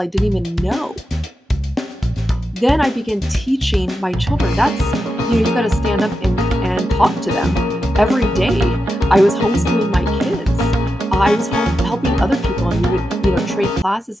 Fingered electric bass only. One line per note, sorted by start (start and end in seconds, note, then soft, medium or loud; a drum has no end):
0.18 0.39 A#1 medium
0.58 0.68 C#2 medium
0.98 muted fingered electric bass stroke soft
1.11 1.21 D#2 medium
1.51 1.72 C#2 medium
2.03 2.13 A#1 medium
2.17 2.30 A1 medium
2.30 2.51 A#1 loud
2.69 2.80 C#2 medium
3.09 muted fingered electric bass stroke soft
3.21 3.32 D#2 medium
3.61 3.82 C#2 medium
4.14 4.24 A#1 medium
4.27 4.38 A1 medium
4.40 4.61 A#1 loud
4.80 4.91 C#2 medium
5.19 muted fingered electric bass stroke soft
5.32 5.43 D#2 medium
5.73 5.94 C#2 medium
6.25 6.35 A#1 medium
6.38 6.52 A1 medium
6.52 6.73 A#1 loud
6.91 7.02 C#2 medium
7.31 muted fingered electric bass stroke soft
7.43 7.54 D#2 medium
7.83 8.04 C#2 medium
8.36 8.47 A#1 medium
8.50 8.63 A1 medium
8.63 8.84 A#1 loud
9.02 9.13 C#2 medium
9.42 muted fingered electric bass stroke soft
9.56 9.66 D#2 medium
9.95 10.16 C#2 medium
10.47 10.57 A#1 medium
10.61 10.73 A1 medium
10.73 10.94 A#1 loud
11.13 11.24 C#2 medium
11.54 muted fingered electric bass stroke soft
11.66 11.77 D#2 medium
12.06 12.27 C#2 medium
12.59 12.69 A#1 medium
12.73 12.85 A1 medium
12.85 13.05 A#1 loud
13.24 13.35 C#2 medium
13.64 muted fingered electric bass stroke soft
13.77 13.82 D#2 medium